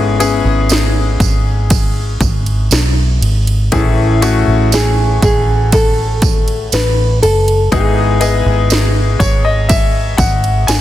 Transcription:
Already playing: G#1 G#2 G#3 B3 C#4 E4 G#4
0.19 B3 C#4 E4 G#4, ride, tambourine
0.45 G#1
0.69 snare, ride, tambourine
1.20 G#1, kick, ride, tambourine
1.70 kick, ride, tambourine
2.20 G#1, kick, ride, tambourine
2.46 ride
2.71 B1, snare, ride, tambourine
3.21 G#1, ride
3.47 ride
3.72 A1 A2 E3 A3 C#4 E4 G#4, kick, ride, tambourine
4.22 A3 C#4 E4 F#4, ride, tambourine
4.47 A1
4.72 G#4, snare, ride, tambourine
5.22 A1 G#4, kick, ride, tambourine
5.72 A4, kick, ride, tambourine
6.22 kick, ride, tambourine
6.48 ride
6.72 A1 B4, snare, ride, tambourine
7.22 F#1 A4, ride, tambourine
7.48 ride
7.72 G#1 G#2 G#3 B3 D#4 E4 G#4, kick, ride, tambourine
8.20 B3 E4 G#4 D#5, ride, tambourine
8.46 G#1
8.70 snare, ride, tambourine
9.19 G#1 C#5, kick, ride, tambourine
9.45 D#5
9.69 E5, kick, ride, tambourine
10.17 G#1 F#5, kick, ride, tambourine
10.44 ride
10.67 G#5, snare, ride, tambourine

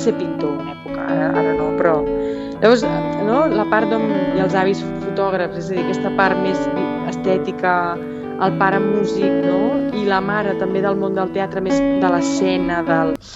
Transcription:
Already playing: E2 E3 C#4 E4
0.11 D4
0.39 E4
0.59 E4
0.88 C#4
1.08 E3 C#4
1.35 A3 A4
1.58 C#4
1.87 C#4
2.06 C#4
2.36 B4
2.55 E2
2.82 E3 D4
3.04 B3
3.32 E4
3.51 E4
3.79 D4
3.99 E2 C#4
4.09 D4
4.14 C#4
4.31 E3
4.50 B3
4.82 G3
5.02 G3
5.30 F#4
5.50 E2
5.77 D3 B3
6.26 D4
6.47 C#4
6.76 B3
6.97 E2
7.25 D3
7.46 D3
7.75 D3
7.95 B3
8.23 G4
8.43 E2 E3 B3 C#4 E4
8.72 A3
8.94 E3
9.22 C#4
9.43 C#4
9.72 B3
9.91 E2 B3
10.21 E3
10.36 B3
10.42 A3
10.70 E3
11.20 B3
11.40 E2
11.70 C#4
11.90 B3
12.19 E4
12.39 E4
12.86 E2 C#4

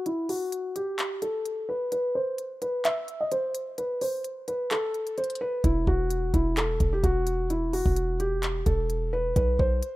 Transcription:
0.06 E4, closed hi-hat
0.29 F#4, open hi-hat
0.52 closed hi-hat
0.76 G4, closed hi-hat
0.99 clap, closed hi-hat
1.22 A4, closed hi-hat
1.45 closed hi-hat
1.69 B4
1.92 B4, closed hi-hat
2.15 C5
2.38 closed hi-hat
2.62 B4, closed hi-hat
2.85 E5, clap, closed hi-hat
3.08 closed hi-hat
3.21 D#5
3.32 C5, closed hi-hat
3.55 closed hi-hat
3.78 B4, closed hi-hat
4.01 C5, open hi-hat
4.24 closed hi-hat
4.48 B4, closed hi-hat
4.71 A4, clap, closed hi-hat
4.94 closed hi-hat
5.07 closed hi-hat
5.18 C5, closed hi-hat
5.24 closed hi-hat
5.30 closed hi-hat
5.35 closed hi-hat
5.41 B4
5.64 E1 E4, kick, closed hi-hat
5.87 E1 F#4, kick
6.10 closed hi-hat
6.34 E1 E4, kick, closed hi-hat
6.57 A4, clap, closed hi-hat
6.80 E1, kick, closed hi-hat
6.93 G4
7.04 E1 F#4, kick, closed hi-hat
7.27 closed hi-hat
7.50 E4, closed hi-hat
7.73 F#4, open hi-hat
7.86 E1, kick
7.96 closed hi-hat
8.20 G4, closed hi-hat
8.43 clap, closed hi-hat
8.66 E1 A4, kick, closed hi-hat
8.90 closed hi-hat
9.13 B4
9.36 B1 B4, kick, closed hi-hat
9.59 B1 C5, kick
9.83 closed hi-hat

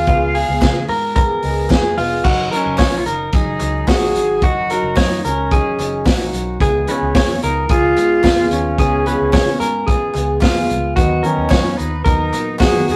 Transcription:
Already playing: F5
0.07 C#2 C#3 G#3 B3 F4 G#4, kick, closed hi-hat
0.35 G#4, open hi-hat
0.47 C#2 B3 F4 G#4
0.61 C#3, kick, snare, clap, closed hi-hat
0.88 G#2 A#4, open hi-hat
1.15 G#3 B3 F4 G#4 A#4, kick, closed hi-hat
1.42 C#2 G#3 B3 F4 G#4, open hi-hat
1.69 F2 G#3 B3 F4 G#4, kick, snare, clap, closed hi-hat
1.97 F1 G#3 B3 F4 G#4, open hi-hat
2.24 F#1 F#3 C#4 D#4 F#4 A#4, kick, crash
2.51 F#3 C#4 D#4 A#4, hi-hat pedal, open hi-hat
2.56 C#4
2.66 F#1
2.78 A#1 C#5, kick, snare, clap, hi-hat pedal, open hi-hat
2.93 C#4 D#4 A#4
2.98 F4
3.05 F#1 D#4 A#4, hi-hat pedal, open hi-hat
3.32 F#1 F#3 C#4 D#4 G#4 A#4, kick, hi-hat pedal, open hi-hat
3.59 C#2 F#3 C#4 D#4 A#4, clap, hi-hat pedal, open hi-hat
3.87 F#4 G#4, kick, snare, clap, hi-hat pedal, open hi-hat
4.01 F#3 C#4 D#4 A#4
4.14 G#1, hi-hat pedal, open hi-hat
4.42 F#1 F#3 C#4 D#4 F#4 A#4, kick, hi-hat pedal, open hi-hat
4.70 F#3 C#4 D#4 A#4, hi-hat pedal, open hi-hat
4.82 F#1
4.96 F#2 D#4 C#5, kick, snare, clap, hi-hat pedal, open hi-hat
5.10 C#4 D#4 A#4
5.24 C#2 C#4 A#4, hi-hat pedal, open hi-hat
5.51 F#3 C#4 D#4 G#4 A#4, kick, hi-hat pedal, open hi-hat
5.78 F#1 F#3 C#4 D#4 A#4, clap, hi-hat pedal, open hi-hat
6.06 A#1 F#4, kick, snare, clap, hi-hat pedal, open hi-hat
6.19 F#3 C#4 D#4 A#4
6.33 B1, hi-hat pedal, open hi-hat
6.60 C#2 C#3 G#3 B3 F4 G#4, kick, hi-hat pedal, open hi-hat
6.87 C#3 G#3 B3 D#4 F4 G#4 B4, hi-hat pedal, open hi-hat
6.91 C#4
7.01 C#2
7.15 F2 C#5, kick, snare, clap, hi-hat pedal, open hi-hat
7.28 B3 F4 G#4
7.42 C#2 D#4 A#4, hi-hat pedal, open hi-hat
7.69 C#2 G#3 B3 F4 G#4, kick, hi-hat pedal, open hi-hat
7.96 G#2 G#3 B3 F4 G#4, clap, hi-hat pedal, open hi-hat
8.23 F2 F4, kick, snare, clap, hi-hat pedal, open hi-hat
8.38 C#3 G#3 B3 F4 G#4
8.51 D#2 C#4, hi-hat pedal, open hi-hat
8.78 C#2 C#3 G#3 B3 F4 G#4, kick, hi-hat pedal, open hi-hat
9.06 C#3 G#3 B3 F4 G#4 B4, hi-hat pedal, open hi-hat
9.20 C#2
9.33 C#3 C#5, kick, snare, clap, hi-hat pedal, open hi-hat
9.47 B3 F4 G#4
9.60 G#2 A#4, hi-hat pedal, open hi-hat
9.87 G#3 B3 F4 G#4, kick, hi-hat pedal, open hi-hat
9.91 G#4
10.14 C#2 G#3 B3 F4 G#4, clap, hi-hat pedal, open hi-hat
10.41 F2 F4, kick, snare, clap, hi-hat pedal, open hi-hat
10.56 C#3 G#3 B3 F4 G#4
10.69 C#2, hi-hat pedal, open hi-hat
10.95 D#2 D#3 F#3 B3 D#4 F#4 A#4, kick, hi-hat pedal, open hi-hat
11.23 D#3 F#3 B3 C#4 D#4 A#4, hi-hat pedal, open hi-hat
11.37 D#2
11.49 F#2 C#5, kick, snare, clap, hi-hat pedal, open hi-hat
11.64 B3 D#4 A#4
11.77 D#2 D#4 B4, hi-hat pedal, open hi-hat
12.05 D#2 F#3 B3 D#4 A#4, kick, hi-hat pedal, open hi-hat
12.32 A#2 F#3 B3 D#4 A#4, clap, hi-hat pedal, open hi-hat
12.59 F#2 F#4 G#4, kick, snare, clap, hi-hat pedal, open hi-hat
12.74 D#3 F#3 B3 D#4 A#4
12.88 F2 G#4, hi-hat pedal, open hi-hat

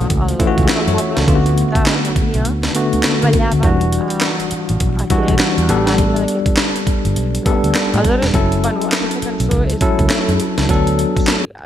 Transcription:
Already playing: E3 A3 C#4 F#4
0.10 C#2, kick, closed hi-hat
0.28 closed hi-hat
0.40 E3 A3 C#4 F4, kick, closed hi-hat
0.47 F#4
0.58 C#2, kick, closed hi-hat
0.69 E5, snare, clap, closed hi-hat
0.88 F#2 E4 C#5, closed hi-hat
0.98 closed hi-hat
1.17 C#2 C#4 A4, snare, closed hi-hat
1.28 D2 D3 A3 B3 F4, kick, closed hi-hat
1.35 F#4
1.46 closed hi-hat
1.58 closed hi-hat
1.75 kick, closed hi-hat
1.86 snare, clap, closed hi-hat
2.05 closed hi-hat
2.16 muted fingered electric bass stroke, kick, closed hi-hat
2.34 B1, closed hi-hat
2.45 D2, closed hi-hat
2.63 snare, closed hi-hat
2.75 D3 A3 B3 F#4, closed hi-hat
2.93 D2, closed hi-hat
3.03 snare, clap, closed hi-hat
3.22 D3, closed hi-hat
3.33 kick, closed hi-hat
3.52 D2, closed hi-hat
3.63 E1 E3 G3 D4 F#4, kick, closed hi-hat
3.81 closed hi-hat
3.92 closed hi-hat
4.10 closed hi-hat
4.21 snare, clap, closed hi-hat
4.40 closed hi-hat
4.51 muted fingered electric bass stroke, closed hi-hat
4.69 A1, closed hi-hat
4.80 B1, kick, closed hi-hat
4.99 closed hi-hat
5.10 E3 G3 D4 F#4, kick, closed hi-hat
5.28 B1, kick, closed hi-hat
5.39 snare, clap, closed hi-hat
5.58 E2, closed hi-hat
5.69 A1 G3 B3 D4 A4, closed hi-hat
5.87 snare, closed hi-hat
5.98 kick, closed hi-hat
6.16 closed hi-hat
6.28 closed hi-hat
6.46 kick, closed hi-hat
6.57 snare, clap, closed hi-hat
6.76 closed hi-hat
6.87 muted fingered electric bass stroke, kick, closed hi-hat
7.05 G1, closed hi-hat
7.16 B1, closed hi-hat
7.35 closed hi-hat
7.45 G3 B3 D4 A4, kick, closed hi-hat
7.64 D2, closed hi-hat
7.75 snare, clap, closed hi-hat
7.94 A2, closed hi-hat
8.05 kick, closed hi-hat
8.22 E1, snare, closed hi-hat
8.34 F#1 F#3 C#4 E4 A4, kick, closed hi-hat
8.52 closed hi-hat
8.64 closed hi-hat
8.81 closed hi-hat
8.92 snare, clap, closed hi-hat
9.11 closed hi-hat
9.22 muted fingered electric bass stroke, closed hi-hat
9.40 B1, closed hi-hat
9.51 C#2, kick, closed hi-hat
9.70 closed hi-hat
9.81 F#3 C#4 E4 A4, kick, closed hi-hat
9.99 C#2, kick, closed hi-hat
10.10 snare, clap, closed hi-hat
10.28 F#2, closed hi-hat
10.40 closed hi-hat
10.58 C#2, snare, closed hi-hat
10.69 D2 F#3 B3 D4 A4, kick, closed hi-hat
10.87 closed hi-hat
10.99 closed hi-hat
11.17 kick, closed hi-hat
11.27 snare, clap, closed hi-hat

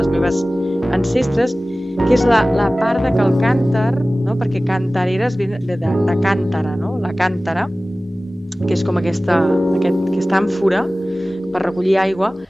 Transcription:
Already playing: F#1 F#3 C#4 E4 G4 A#4
0.82 A#1
1.21 C#2
1.97 A#1 F#3 C#4 E4 G4 A#5
2.02 A#4
2.21 F#5
2.38 A#1 E5
2.78 E5
2.98 C2
3.12 B2 F#3 A3
3.18 C#4 D#4 G#4
5.85 G#2 F#3
5.89 B3 D#4
5.94 G#4
8.59 G#2 F#3 B3 D#4
8.64 G#4
9.30 F#3
9.35 C#4
9.40 E4
9.45 G4
9.50 A#4

